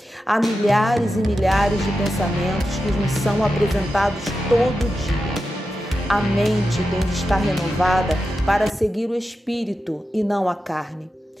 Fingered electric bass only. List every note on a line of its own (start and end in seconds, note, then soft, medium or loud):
1.52 1.64 D1 loud
1.65 1.78 D1 medium
1.80 2.30 G1 medium
2.35 2.99 D1 loud
3.04 3.29 C2 medium
3.32 3.43 D1 medium
3.45 3.70 D1 loud
3.71 3.84 F1 loud
3.86 4.11 D1 medium
4.28 4.53 D1 loud
4.56 4.68 A1 medium
4.69 4.81 D1 medium
4.81 4.94 D1 medium
4.98 5.08 D1 medium
5.09 5.34 D1 medium
5.92 6.04 F1 loud
6.06 6.18 F1 medium
6.21 6.71 A#1 medium
6.76 7.40 F1 loud
7.44 7.69 D2 medium
7.71 7.83 F1 medium
7.84 8.09 F1 loud
8.11 8.24 G1 loud
8.25 8.51 F1 medium
8.66 8.70 F1 loud